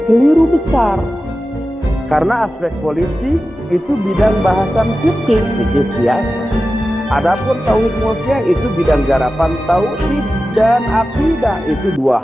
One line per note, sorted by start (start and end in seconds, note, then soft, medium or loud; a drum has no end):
0.00 1.83 C#4 medium
0.00 1.79 F4 medium
0.00 0.36 A#4 loud
0.00 3.85 C5 medium
0.00 1.79 F5 medium
0.36 0.46 A#1 medium
0.36 0.44 A#2 medium
0.36 0.45 A#3 medium
0.36 0.66 G4 medium
0.36 0.44 A#4 medium
0.64 0.74 A#1 medium
0.64 0.74 A#2 medium
0.64 0.93 A#3 medium
0.64 1.23 F4 medium
0.64 0.93 C#5 medium
0.64 taiko medium
0.95 1.03 A#1 medium
0.95 1.03 A#2 medium
0.95 1.04 A#3 medium
0.95 1.04 A#4 soft
0.95 taiko low-mid soft
1.22 1.33 A#1 medium
1.22 1.32 A#2 medium
1.22 1.32 A#3 medium
1.22 1.81 C#4 medium
1.26 1.34 C5 medium
1.53 1.61 A#1 soft
1.53 1.61 A#2 soft
1.53 1.62 A#3 medium
1.53 1.63 A#4 medium
1.82 1.91 C2 medium
1.82 1.91 C3 medium
1.82 2.10 G3 medium
1.82 2.53 C4 medium
1.82 3.00 C4 medium
1.82 3.00 G4 medium
1.82 2.10 C5 medium
1.82 2.97 E5 medium
1.82 3.00 E5 medium
1.82 taiko medium
2.12 2.20 C2 soft
2.12 2.21 C3 soft
2.12 2.20 G3 soft
2.12 2.21 E4 soft
2.70 2.78 C2 soft
2.70 2.78 C3 soft
2.70 2.79 G3 soft
2.70 2.99 A#3 medium
2.70 2.80 E4 soft
2.99 3.08 D2 medium
2.99 3.08 D3 medium
2.99 3.27 F#3 medium
2.99 3.58 A3 medium
2.99 3.88 D4 medium
2.99 3.88 F#4 medium
2.99 3.28 C5 medium
2.99 3.88 D5 medium
2.99 taiko medium
3.29 3.37 D2 medium
3.29 3.38 D3 soft
3.29 3.37 F#3 medium
3.29 3.37 F#4 soft
3.29 taiko low-mid soft
3.57 3.66 D2 medium
3.57 3.68 D3 soft
3.57 3.66 F#3 medium
3.57 3.65 A4 soft
3.87 3.97 D2 soft
3.87 4.16 C3 medium
3.87 3.97 D3 soft
3.87 3.97 F#3 medium
3.87 3.96 F#4 soft
3.87 4.16 C5 medium
3.87 4.15 C6 medium
4.16 4.25 G1 medium
4.16 5.02 G2 loud
4.16 4.76 D3 medium
4.16 4.45 A#3 medium
4.16 8.80 D4 medium
4.16 4.45 G4 medium
4.16 8.80 G4 loud
4.16 4.72 A#4 medium
4.16 4.74 D5 medium
4.16 8.80 D5 medium
4.16 4.74 D6 loud
4.16 taiko loud
4.16 tam-tam medium
4.47 taiko low medium
4.75 5.34 D3 medium
4.75 5.05 G4 medium
4.75 5.33 D5 medium
4.75 5.33 D6 loud
4.75 taiko low medium
5.05 5.13 G1 medium
5.05 5.15 A#3 medium
5.05 5.15 G4 medium
5.05 5.34 A4 medium
5.34 5.43 G1 medium
5.34 5.92 G3 medium
5.34 5.62 A#3 loud
5.34 5.62 G4 medium
5.34 5.93 A#4 medium
5.34 5.93 G5 medium
5.34 5.92 G6 loud
5.34 taiko medium
5.64 5.72 G1 medium
5.64 5.72 A#3 medium
5.64 5.72 G4 medium
5.64 taiko low medium
5.92 6.02 G1 medium
5.92 6.02 G3 medium
5.92 6.51 A#3 medium
5.92 6.02 D4 medium
5.92 6.22 G4 medium
5.92 6.50 A#5 medium
5.92 6.51 A#6 loud
6.20 6.31 G1 medium
6.20 6.31 A#3 medium
6.20 6.31 G4 medium
6.20 6.50 A#4 medium
6.20 taiko low medium
6.49 6.60 G1 medium
6.49 7.09 A3 medium
6.49 6.79 A#3 medium
6.49 6.79 G4 medium
6.49 6.78 C5 medium
6.49 7.08 A5 loud
6.49 7.07 A6 loud
6.49 taiko loud
6.79 7.08 A#4 medium
6.79 taiko low medium
7.07 7.38 G3 medium
7.07 7.65 C5 medium
7.07 7.38 G5 medium
7.07 7.37 G6 loud
7.07 taiko low medium
7.36 7.46 G1 medium
7.36 7.52 D3 medium
7.36 7.47 A#3 medium
7.36 7.46 G4 medium
7.36 7.53 D5 medium
7.36 7.52 D6 loud
7.51 7.67 D#3 medium
7.51 7.67 D#5 medium
7.51 7.67 D#6 medium
7.64 7.75 G1 medium
7.64 8.25 D3 medium
7.64 7.94 A#3 medium
7.64 7.94 G4 medium
7.64 8.82 A#4 medium
7.64 8.24 D5 medium
7.64 8.25 D6 medium
7.64 taiko medium
7.97 8.05 G1 medium
7.97 8.05 A#3 medium
7.97 8.05 G4 medium
7.97 taiko low medium
8.24 8.34 G1 medium
8.24 8.55 A#2 medium
8.24 8.35 G3 medium
8.24 8.35 D4 medium
8.24 8.54 A#4 medium
8.24 8.54 A#5 loud
8.53 8.63 G1 medium
8.53 8.83 D3 medium
8.53 8.64 A#3 medium
8.53 8.63 G4 medium
8.53 8.82 D5 medium
8.53 8.82 D6 medium
8.53 taiko low medium
8.82 8.91 C2 medium
8.82 9.40 D#3 medium
8.82 11.14 C4 medium
8.82 9.11 D#4 medium
8.82 11.10 G4 medium
8.82 9.11 G4 medium
8.82 9.11 A4 medium
8.82 11.14 C5 medium
8.82 9.39 D#5 medium
8.82 9.39 D#6 loud
8.82 taiko medium
9.12 9.40 G4 medium
9.12 taiko low soft
9.40 9.98 D#3 medium
9.40 9.97 G4 medium
9.40 9.97 D#5 medium
9.40 9.97 D#6 loud
9.40 taiko low medium
9.70 9.78 C2 medium
9.70 9.79 D#4 medium
9.70 9.79 G4 medium
9.97 10.07 C2 medium
9.97 10.56 G3 medium
9.97 10.26 D#4 medium
9.97 10.26 G4 medium
9.97 10.26 C5 medium
9.97 10.56 G5 medium
9.97 10.56 G6 loud
9.97 taiko medium
10.25 10.37 C2 medium
10.25 10.37 D#4 medium
10.25 10.37 G4 medium
10.25 10.55 A#4 medium
10.29 taiko low medium
10.56 10.65 C2 medium
10.56 11.15 A#3 medium
10.56 10.66 D4 medium
10.56 10.66 D#4 medium
10.56 10.85 A4 medium
10.56 11.14 A#5 loud
10.56 11.14 A#6 loud
10.83 10.93 C2 medium
10.83 10.95 D#4 medium
10.83 11.13 G4 medium
10.83 10.95 G4 medium
10.83 taiko low medium
11.11 11.23 D2 medium
11.11 11.71 A3 medium
11.11 11.39 F#4 medium
11.11 11.96 F#4 medium
11.11 11.96 A4 medium
11.11 11.71 A5 medium
11.11 11.72 A6 medium
11.15 11.96 D4 medium
11.15 11.42 D4 medium
11.15 11.42 F#4 medium
11.15 taiko medium
11.40 11.96 F#4 medium
11.45 taiko low medium
11.71 11.96 G3 medium
11.71 11.96 G5 medium
11.71 11.96 G6 loud
11.71 taiko low medium